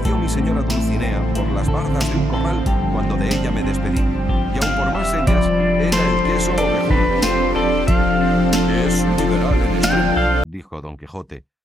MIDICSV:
0, 0, Header, 1, 7, 480
1, 0, Start_track
1, 0, Tempo, 652174
1, 38, Time_signature, 4, 2, 24, 8
1, 7682, End_track
2, 0, Start_track
2, 0, Title_t, "Pedal steel guitar"
2, 0, Program_c, 0, 26
2, 3404, Note_on_c, 0, 77, 87
2, 3637, Note_off_c, 0, 77, 0
2, 3640, Note_on_c, 0, 76, 78
2, 3881, Note_on_c, 0, 74, 105
2, 3886, Note_off_c, 0, 76, 0
2, 4363, Note_on_c, 0, 72, 92
2, 4374, Note_off_c, 0, 74, 0
2, 4841, Note_off_c, 0, 72, 0
2, 4843, Note_on_c, 0, 74, 97
2, 5083, Note_on_c, 0, 71, 90
2, 5088, Note_off_c, 0, 74, 0
2, 5322, Note_on_c, 0, 72, 94
2, 5328, Note_off_c, 0, 71, 0
2, 5554, Note_off_c, 0, 72, 0
2, 5557, Note_on_c, 0, 74, 86
2, 5794, Note_on_c, 0, 77, 91
2, 5805, Note_off_c, 0, 74, 0
2, 6727, Note_off_c, 0, 77, 0
2, 7243, Note_on_c, 0, 79, 106
2, 7484, Note_off_c, 0, 79, 0
2, 7487, Note_on_c, 0, 77, 104
2, 7682, Note_off_c, 0, 77, 0
2, 7682, End_track
3, 0, Start_track
3, 0, Title_t, "Vibraphone"
3, 0, Program_c, 1, 11
3, 3879, Note_on_c, 1, 83, 50
3, 4614, Note_off_c, 1, 83, 0
3, 5803, Note_on_c, 1, 72, 60
3, 6537, Note_off_c, 1, 72, 0
3, 7239, Note_on_c, 1, 74, 73
3, 7682, Note_off_c, 1, 74, 0
3, 7682, End_track
4, 0, Start_track
4, 0, Title_t, "Clean electric guitar"
4, 0, Program_c, 2, 27
4, 0, Note_on_c, 2, 60, 53
4, 0, Note_on_c, 2, 64, 55
4, 35, Note_on_c, 2, 45, 76
4, 38, Note_on_c, 2, 69, 63
4, 273, Note_off_c, 2, 60, 0
4, 276, Note_on_c, 2, 60, 51
4, 511, Note_off_c, 2, 64, 0
4, 514, Note_on_c, 2, 64, 54
4, 753, Note_off_c, 2, 60, 0
4, 756, Note_on_c, 2, 60, 54
4, 987, Note_off_c, 2, 64, 0
4, 996, Note_on_c, 2, 64, 56
4, 1229, Note_off_c, 2, 69, 0
4, 1238, Note_on_c, 2, 69, 58
4, 1470, Note_off_c, 2, 64, 0
4, 1479, Note_on_c, 2, 64, 58
4, 1710, Note_off_c, 2, 69, 0
4, 1718, Note_on_c, 2, 69, 57
4, 1956, Note_off_c, 2, 45, 0
4, 1958, Note_off_c, 2, 69, 0
4, 1959, Note_on_c, 2, 43, 78
4, 1964, Note_on_c, 2, 67, 59
4, 2007, Note_off_c, 2, 64, 0
4, 2197, Note_off_c, 2, 60, 0
4, 2200, Note_on_c, 2, 60, 49
4, 2438, Note_on_c, 2, 62, 53
4, 2676, Note_off_c, 2, 60, 0
4, 2679, Note_on_c, 2, 60, 51
4, 2916, Note_off_c, 2, 62, 0
4, 2919, Note_on_c, 2, 62, 54
4, 3157, Note_off_c, 2, 67, 0
4, 3160, Note_on_c, 2, 67, 55
4, 3398, Note_off_c, 2, 62, 0
4, 3401, Note_on_c, 2, 62, 51
4, 3640, Note_off_c, 2, 67, 0
4, 3643, Note_on_c, 2, 67, 56
4, 3879, Note_off_c, 2, 43, 0
4, 3882, Note_on_c, 2, 53, 90
4, 4118, Note_off_c, 2, 60, 0
4, 4121, Note_off_c, 2, 62, 0
4, 4121, Note_on_c, 2, 62, 63
4, 4357, Note_off_c, 2, 67, 0
4, 4360, Note_on_c, 2, 69, 73
4, 4591, Note_off_c, 2, 62, 0
4, 4600, Note_on_c, 2, 62, 64
4, 4832, Note_off_c, 2, 69, 0
4, 4841, Note_on_c, 2, 69, 75
4, 5076, Note_off_c, 2, 62, 0
4, 5085, Note_on_c, 2, 62, 63
4, 5323, Note_on_c, 2, 65, 66
4, 5555, Note_off_c, 2, 69, 0
4, 5563, Note_on_c, 2, 69, 71
4, 5794, Note_off_c, 2, 53, 0
4, 5803, Note_on_c, 2, 53, 92
4, 6032, Note_off_c, 2, 62, 0
4, 6041, Note_on_c, 2, 62, 62
4, 6273, Note_off_c, 2, 69, 0
4, 6282, Note_on_c, 2, 69, 76
4, 6512, Note_off_c, 2, 62, 0
4, 6521, Note_on_c, 2, 62, 69
4, 6751, Note_off_c, 2, 69, 0
4, 6760, Note_on_c, 2, 69, 75
4, 6990, Note_off_c, 2, 62, 0
4, 6999, Note_on_c, 2, 62, 61
4, 7231, Note_off_c, 2, 65, 0
4, 7240, Note_on_c, 2, 65, 69
4, 7470, Note_off_c, 2, 69, 0
4, 7479, Note_on_c, 2, 69, 72
4, 7682, Note_off_c, 2, 53, 0
4, 7682, Note_off_c, 2, 62, 0
4, 7682, Note_off_c, 2, 65, 0
4, 7682, Note_off_c, 2, 69, 0
4, 7682, End_track
5, 0, Start_track
5, 0, Title_t, "Ambient pad"
5, 0, Program_c, 3, 92
5, 32, Note_on_c, 3, 50, 65
5, 33, Note_on_c, 3, 53, 61
5, 33, Note_on_c, 3, 60, 74
5, 1936, Note_off_c, 3, 50, 0
5, 1955, Note_on_c, 3, 55, 60
5, 3846, Note_off_c, 3, 53, 0
5, 3846, Note_off_c, 3, 60, 0
5, 3857, Note_off_c, 3, 55, 0
5, 3877, Note_on_c, 3, 60, 71
5, 3877, Note_on_c, 3, 69, 80
5, 3878, Note_on_c, 3, 67, 71
5, 3879, Note_on_c, 3, 53, 76
5, 3880, Note_on_c, 3, 62, 67
5, 5779, Note_off_c, 3, 67, 0
5, 5799, Note_on_c, 3, 65, 65
5, 7682, Note_off_c, 3, 53, 0
5, 7682, Note_off_c, 3, 60, 0
5, 7682, Note_off_c, 3, 62, 0
5, 7682, Note_off_c, 3, 65, 0
5, 7682, Note_off_c, 3, 69, 0
5, 7682, End_track
6, 0, Start_track
6, 0, Title_t, "Sub bass"
6, 0, Program_c, 4, 38
6, 37, Note_on_c, 4, 33, 101
6, 728, Note_off_c, 4, 33, 0
6, 757, Note_on_c, 4, 33, 97
6, 985, Note_off_c, 4, 33, 0
6, 997, Note_on_c, 4, 33, 92
6, 1928, Note_off_c, 4, 33, 0
6, 1957, Note_on_c, 4, 31, 98
6, 2648, Note_off_c, 4, 31, 0
6, 2678, Note_on_c, 4, 31, 92
6, 2906, Note_off_c, 4, 31, 0
6, 2918, Note_on_c, 4, 31, 93
6, 3608, Note_off_c, 4, 31, 0
6, 3637, Note_on_c, 4, 28, 86
6, 3866, Note_off_c, 4, 28, 0
6, 3880, Note_on_c, 4, 29, 101
6, 4570, Note_off_c, 4, 29, 0
6, 4601, Note_on_c, 4, 29, 100
6, 4941, Note_off_c, 4, 29, 0
6, 5078, Note_on_c, 4, 29, 91
6, 5306, Note_off_c, 4, 29, 0
6, 5322, Note_on_c, 4, 29, 89
6, 5548, Note_off_c, 4, 29, 0
6, 5562, Note_on_c, 4, 28, 91
6, 5788, Note_off_c, 4, 28, 0
6, 5799, Note_on_c, 4, 29, 102
6, 6489, Note_off_c, 4, 29, 0
6, 6519, Note_on_c, 4, 29, 100
6, 6747, Note_off_c, 4, 29, 0
6, 6760, Note_on_c, 4, 29, 94
6, 7450, Note_off_c, 4, 29, 0
6, 7480, Note_on_c, 4, 35, 96
6, 7682, Note_off_c, 4, 35, 0
6, 7682, End_track
7, 0, Start_track
7, 0, Title_t, "Drums"
7, 37, Note_on_c, 9, 36, 97
7, 37, Note_on_c, 9, 42, 55
7, 110, Note_off_c, 9, 36, 0
7, 111, Note_off_c, 9, 42, 0
7, 514, Note_on_c, 9, 42, 47
7, 516, Note_on_c, 9, 38, 84
7, 588, Note_off_c, 9, 42, 0
7, 589, Note_off_c, 9, 38, 0
7, 996, Note_on_c, 9, 42, 68
7, 1070, Note_off_c, 9, 42, 0
7, 1235, Note_on_c, 9, 36, 76
7, 1309, Note_off_c, 9, 36, 0
7, 1476, Note_on_c, 9, 42, 57
7, 1478, Note_on_c, 9, 38, 90
7, 1550, Note_off_c, 9, 42, 0
7, 1552, Note_off_c, 9, 38, 0
7, 1958, Note_on_c, 9, 36, 92
7, 1959, Note_on_c, 9, 42, 56
7, 2032, Note_off_c, 9, 36, 0
7, 2032, Note_off_c, 9, 42, 0
7, 2436, Note_on_c, 9, 42, 52
7, 2437, Note_on_c, 9, 38, 84
7, 2509, Note_off_c, 9, 42, 0
7, 2511, Note_off_c, 9, 38, 0
7, 2917, Note_on_c, 9, 36, 85
7, 2919, Note_on_c, 9, 42, 66
7, 2991, Note_off_c, 9, 36, 0
7, 2992, Note_off_c, 9, 42, 0
7, 3157, Note_on_c, 9, 36, 70
7, 3231, Note_off_c, 9, 36, 0
7, 3396, Note_on_c, 9, 42, 59
7, 3398, Note_on_c, 9, 38, 101
7, 3469, Note_off_c, 9, 42, 0
7, 3472, Note_off_c, 9, 38, 0
7, 3880, Note_on_c, 9, 36, 107
7, 3880, Note_on_c, 9, 42, 72
7, 3954, Note_off_c, 9, 36, 0
7, 3954, Note_off_c, 9, 42, 0
7, 4358, Note_on_c, 9, 42, 62
7, 4360, Note_on_c, 9, 38, 107
7, 4360, Note_on_c, 9, 54, 70
7, 4431, Note_off_c, 9, 42, 0
7, 4433, Note_off_c, 9, 38, 0
7, 4434, Note_off_c, 9, 54, 0
7, 4841, Note_on_c, 9, 42, 76
7, 4914, Note_off_c, 9, 42, 0
7, 5078, Note_on_c, 9, 36, 90
7, 5152, Note_off_c, 9, 36, 0
7, 5316, Note_on_c, 9, 42, 73
7, 5318, Note_on_c, 9, 38, 118
7, 5320, Note_on_c, 9, 54, 72
7, 5390, Note_off_c, 9, 42, 0
7, 5392, Note_off_c, 9, 38, 0
7, 5394, Note_off_c, 9, 54, 0
7, 5800, Note_on_c, 9, 36, 112
7, 5800, Note_on_c, 9, 42, 72
7, 5873, Note_off_c, 9, 42, 0
7, 5874, Note_off_c, 9, 36, 0
7, 6276, Note_on_c, 9, 42, 64
7, 6277, Note_on_c, 9, 38, 111
7, 6278, Note_on_c, 9, 54, 67
7, 6349, Note_off_c, 9, 42, 0
7, 6351, Note_off_c, 9, 38, 0
7, 6352, Note_off_c, 9, 54, 0
7, 6759, Note_on_c, 9, 42, 81
7, 6833, Note_off_c, 9, 42, 0
7, 6997, Note_on_c, 9, 36, 95
7, 7071, Note_off_c, 9, 36, 0
7, 7236, Note_on_c, 9, 42, 76
7, 7238, Note_on_c, 9, 38, 123
7, 7240, Note_on_c, 9, 54, 70
7, 7310, Note_off_c, 9, 42, 0
7, 7312, Note_off_c, 9, 38, 0
7, 7314, Note_off_c, 9, 54, 0
7, 7682, End_track
0, 0, End_of_file